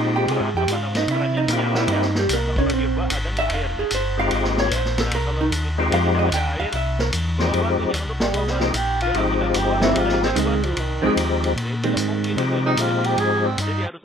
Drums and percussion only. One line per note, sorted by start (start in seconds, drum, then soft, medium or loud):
0.28 ride medium
0.68 hi-hat pedal medium
0.68 ride medium
0.95 snare soft
0.95 ride soft
1.08 ride medium
1.48 hi-hat pedal medium
1.48 ride medium
1.75 snare soft
1.88 ride medium
2.02 snare soft
2.15 snare soft
2.29 hi-hat pedal medium
2.29 ride medium
2.56 kick soft
2.69 ride medium
3.10 hi-hat pedal medium
3.10 ride medium
3.37 ride soft
3.50 ride medium
3.90 hi-hat pedal medium
3.90 ride medium
4.31 ride medium
4.44 snare soft
4.58 snare soft
4.71 hi-hat pedal medium
4.71 ride medium
4.85 snare soft
4.98 snare soft
4.98 ride soft
5.11 ride medium
5.52 hi-hat pedal medium
5.52 ride medium
5.92 ride medium
6.32 hi-hat pedal medium
6.32 ride medium
6.72 ride medium
6.99 snare soft
7.12 hi-hat pedal medium
7.12 ride medium
7.39 snare soft
7.53 ride medium
7.94 hi-hat pedal medium
7.94 ride medium
8.20 snare medium
8.34 ride medium
8.47 snare soft
8.60 snare soft
8.74 hi-hat pedal soft
8.74 ride medium
9.00 ride soft
9.14 ride medium
9.54 hi-hat pedal medium
9.54 ride medium
9.81 snare medium
9.96 ride medium
10.09 snare soft
10.23 snare soft
10.36 hi-hat pedal medium
10.36 ride medium
10.63 ride soft
10.77 ride medium
11.17 hi-hat pedal medium
11.17 ride medium
11.44 ride soft
11.57 ride medium
11.83 ride soft
11.97 hi-hat pedal medium
11.97 ride medium
12.24 ride soft
12.38 ride medium
12.77 hi-hat pedal medium
12.77 ride medium
13.04 ride soft
13.18 ride medium
13.58 hi-hat pedal medium
13.58 ride medium